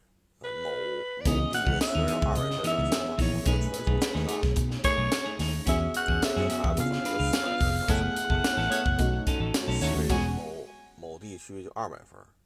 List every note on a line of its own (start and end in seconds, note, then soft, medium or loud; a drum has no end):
0.44 1.22 B4 loud
1.21 1.28 D5 medium
1.25 1.45 C#2 loud
1.25 1.45 E3 medium
1.25 3.42 B3 medium
1.25 1.39 B3 medium
1.25 3.43 C#4 medium
1.25 1.39 D#4 medium
1.25 3.43 E4 medium
1.25 3.43 G#4 medium
1.25 1.53 D#5 loud
1.25 kick loud
1.25 closed hi-hat medium
1.25 tambourine soft
1.40 muted clean electric guitar stroke soft
1.53 1.79 F#5 medium
1.53 muted clean electric guitar stroke soft
1.53 closed hi-hat medium
1.53 tambourine soft
1.66 1.77 C#2 medium
1.66 1.79 E3 medium
1.66 1.80 B3 medium
1.66 1.80 D#4 medium
1.66 kick medium
1.81 2.39 E5 loud
1.81 muted clean electric guitar stroke soft
1.81 snare loud
1.81 closed hi-hat medium
1.81 tambourine medium
1.94 2.05 D#2 medium
1.94 2.06 E3 medium
1.94 2.07 B3 medium
1.94 2.07 D#4 medium
2.07 2.23 E3 medium
2.07 2.22 B3 medium
2.07 2.21 D#4 medium
2.07 closed hi-hat medium
2.07 tambourine soft
2.22 2.38 C#2 medium
2.22 muted clean electric guitar stroke soft
2.22 kick medium
2.35 2.55 C#3 medium
2.35 2.64 D#5 medium
2.35 muted clean electric guitar stroke soft
2.35 closed hi-hat medium
2.50 muted clean electric guitar stroke soft
2.50 snare soft
2.63 2.77 E3 medium
2.63 2.76 B3 medium
2.63 2.76 D#4 medium
2.63 3.17 E5 loud
2.63 closed hi-hat medium
2.63 tambourine soft
2.77 2.88 C#2 medium
2.77 2.93 E3 soft
2.77 2.93 B3 medium
2.77 2.93 D#4 medium
2.92 snare loud
2.92 closed hi-hat medium
2.92 tambourine medium
3.05 muted clean electric guitar stroke soft
3.18 3.38 A#1 medium
3.18 3.38 E3 medium
3.18 3.32 B3 medium
3.18 3.31 D#4 medium
3.18 kick medium
3.18 open hi-hat medium
3.18 tambourine soft
3.22 3.46 C#5 medium
3.32 muted clean electric guitar stroke soft
3.45 3.65 B1 loud
3.45 5.63 A3 medium
3.45 3.66 A3 medium
3.45 5.63 C#4 medium
3.45 5.63 D#4 medium
3.45 3.60 D#4 medium
3.45 3.59 G#4 medium
3.45 5.64 G#4 medium
3.45 4.54 B4 medium
3.45 kick loud
3.45 closed hi-hat medium
3.45 tambourine soft
3.60 muted clean electric guitar stroke soft
3.73 muted clean electric guitar stroke soft
3.73 closed hi-hat medium
3.73 tambourine soft
3.87 3.97 B1 medium
3.87 3.99 A3 soft
3.87 4.00 D#4 medium
3.87 4.00 G#4 medium
3.87 kick medium
4.01 muted clean electric guitar stroke soft
4.01 snare loud
4.01 closed hi-hat medium
4.01 tambourine medium
4.14 4.25 D#2 medium
4.14 4.26 A3 medium
4.14 4.27 D#4 medium
4.14 4.28 G#4 medium
4.14 snare soft
4.28 4.44 A3 medium
4.28 4.41 D#4 medium
4.28 4.41 G#4 medium
4.28 closed hi-hat medium
4.28 tambourine soft
4.42 4.53 B1 medium
4.42 muted clean electric guitar stroke soft
4.42 kick loud
4.42 snare soft
4.56 4.76 B2 medium
4.56 muted clean electric guitar stroke soft
4.56 kick medium
4.56 closed hi-hat medium
4.56 tambourine soft
4.69 muted clean electric guitar stroke medium
4.69 snare soft
4.84 4.97 A3 medium
4.84 4.96 D#4 medium
4.84 4.95 G#4 medium
4.84 5.36 C#5 loud
4.84 kick medium
4.84 closed hi-hat medium
4.84 tambourine soft
4.97 5.08 B1 medium
4.97 5.10 A3 medium
4.97 5.11 D#4 medium
4.97 5.11 G#4 medium
5.11 muted clean electric guitar stroke soft
5.11 snare loud
5.11 closed hi-hat medium
5.11 tambourine medium
5.24 5.38 A3 medium
5.24 5.39 D#4 medium
5.24 5.39 G#4 medium
5.39 5.59 D#2 medium
5.39 5.55 A3 medium
5.39 5.53 D#4 medium
5.39 5.52 G#4 medium
5.39 snare soft
5.39 open hi-hat medium
5.39 tambourine soft
5.53 muted clean electric guitar stroke soft
5.66 5.86 E2 loud
5.66 6.75 B3 medium
5.66 5.86 C#4 medium
5.66 6.76 C#4 medium
5.66 5.81 F#4 medium
5.66 6.76 F#4 medium
5.66 5.79 G#4 medium
5.66 6.77 G#4 medium
5.66 5.94 E5 loud
5.66 kick loud
5.66 closed hi-hat medium
5.66 tambourine soft
5.81 muted clean electric guitar stroke soft
5.94 6.25 F#5 loud
5.94 muted clean electric guitar stroke soft
5.94 closed hi-hat medium
6.08 6.18 E2 loud
6.08 6.22 C#4 soft
6.08 6.22 F#4 soft
6.08 6.23 G#4 medium
6.08 kick medium
6.22 6.79 E5 loud
6.22 muted clean electric guitar stroke soft
6.22 snare loud
6.22 closed hi-hat medium
6.22 tambourine medium
6.36 6.46 F#2 medium
6.36 6.48 C#4 medium
6.36 6.49 F#4 medium
6.36 6.50 G#4 medium
6.36 snare soft
6.49 6.65 C#4 medium
6.49 6.63 F#4 medium
6.49 6.62 G#4 medium
6.49 closed hi-hat medium
6.49 tambourine soft
6.63 6.79 E2 medium
6.63 muted clean electric guitar stroke soft
6.63 kick medium
6.77 6.97 C#3 medium
6.77 7.86 B3 medium
6.77 7.87 D4 medium
6.77 7.87 F4 medium
6.77 7.87 G#4 medium
6.77 7.92 F5 loud
6.77 muted clean electric guitar stroke soft
6.77 closed hi-hat medium
6.91 muted clean electric guitar stroke soft
6.91 snare soft
7.04 7.18 D4 medium
7.04 7.18 F4 medium
7.04 7.17 B4 medium
7.04 closed hi-hat medium
7.04 tambourine soft
7.18 7.29 C#2 medium
7.18 7.32 D4 medium
7.18 7.32 F4 medium
7.18 7.33 B4 medium
7.33 muted clean electric guitar stroke soft
7.33 snare loud
7.33 closed hi-hat loud
7.33 tambourine medium
7.46 7.59 D4 medium
7.46 7.60 F4 medium
7.46 7.61 B4 medium
7.60 7.80 F1 medium
7.60 muted clean electric guitar stroke soft
7.60 kick medium
7.60 open hi-hat medium
7.60 tambourine soft
7.75 muted clean electric guitar stroke soft
7.87 8.07 F#1 loud
7.87 7.99 A3 medium
7.87 8.96 A3 medium
7.87 8.08 B3 medium
7.87 8.97 B3 medium
7.87 8.02 E4 medium
7.87 8.97 E4 medium
7.87 7.99 G#4 medium
7.87 8.98 G#4 medium
7.87 8.01 A4 loud
7.87 8.00 C#5 medium
7.87 9.55 F#5 loud
7.87 kick loud
7.87 closed hi-hat medium
7.87 tambourine medium
8.03 muted clean electric guitar stroke soft
8.16 muted clean electric guitar stroke soft
8.16 closed hi-hat medium
8.16 tambourine soft
8.30 8.39 F#1 medium
8.30 8.43 B3 soft
8.30 8.44 E4 medium
8.30 8.44 A4 medium
8.30 kick medium
8.44 muted clean electric guitar stroke soft
8.44 snare loud
8.44 closed hi-hat medium
8.44 tambourine medium
8.57 8.67 A1 medium
8.57 8.70 B3 medium
8.57 8.71 E4 medium
8.57 8.72 A4 medium
8.57 snare soft
8.70 8.79 A3 medium
8.70 8.87 B3 medium
8.70 8.85 E4 medium
8.70 8.79 G#4 medium
8.70 8.84 A4 medium
8.70 8.79 C#5 loud
8.70 closed hi-hat medium
8.70 tambourine soft
8.85 8.95 F#1 medium
8.85 muted clean electric guitar stroke soft
8.85 kick loud
8.98 9.18 B1 loud
8.98 10.07 A3 medium
8.98 10.07 C#4 medium
8.98 10.07 D#4 medium
8.98 10.08 F#4 medium
8.98 muted clean electric guitar stroke soft
8.98 kick medium
8.98 closed hi-hat medium
8.98 tambourine soft
9.13 muted clean electric guitar stroke soft
9.27 9.41 C#4 medium
9.27 9.40 D#4 medium
9.27 9.39 A4 medium
9.27 kick medium
9.27 closed hi-hat medium
9.27 tambourine soft
9.40 9.50 A1 medium
9.40 9.53 C#4 medium
9.40 9.53 D#4 medium
9.40 9.54 A4 medium
9.54 muted clean electric guitar stroke soft
9.54 snare loud
9.54 closed hi-hat loud
9.54 tambourine medium
9.68 9.77 B1 medium
9.68 9.81 C#4 medium
9.68 9.81 D#4 medium
9.68 9.82 A4 medium
9.80 9.91 D#2 medium
9.80 9.99 A3 medium
9.80 9.97 C#4 medium
9.80 9.96 D#4 medium
9.80 9.99 F#4 loud
9.80 9.95 A4 medium
9.80 9.98 C#5 loud
9.80 snare soft
9.80 open hi-hat medium
9.80 tambourine soft
9.95 10.05 D#2 medium
9.95 muted clean electric guitar stroke soft
10.08 10.35 E1 medium
10.08 10.28 G#3 medium
10.08 10.35 G#3 medium
10.08 10.35 B3 medium
10.08 10.35 C#4 medium
10.08 10.26 C#4 medium
10.08 10.28 F#4 medium
10.08 10.35 F#4 loud
10.08 10.27 F#4 medium
10.08 10.27 G#4 medium
10.08 10.28 C#5 medium
10.08 10.36 G#5 medium
10.08 kick loud
10.08 crash medium
10.08 tambourine medium